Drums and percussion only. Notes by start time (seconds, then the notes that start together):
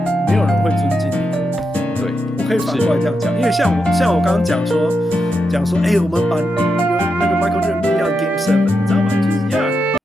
0.06 shaker
0.28 shaker
0.48 shaker
0.90 shaker
1.12 shaker
1.33 shaker
1.53 shaker
1.74 shaker
1.96 shaker
2.17 shaker
2.38 shaker
2.59 shaker
2.80 shaker
3.01 shaker
3.22 shaker
3.43 shaker
3.64 shaker
3.84 shaker
4.06 shaker
4.27 shaker
4.48 shaker
4.69 shaker
4.90 shaker
5.11 shaker
5.32 shaker
5.53 shaker
5.95 shaker
6.15 shaker
6.37 shaker
6.58 shaker
6.79 shaker
7.00 shaker
7.21 shaker
7.42 shaker
7.62 shaker
7.84 shaker
8.05 shaker
8.47 shaker
8.68 shaker
8.89 shaker
9.09 shaker
9.31 shaker
9.51 shaker
9.72 shaker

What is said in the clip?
没有人会尊敬尼克。对，我可以反过来这样讲，因为像我像我刚刚讲说 讲说，哎、欸，我们把牛那个 Michael Jordan 逼到 Game Seven，你知道吗？就是呀，yeah,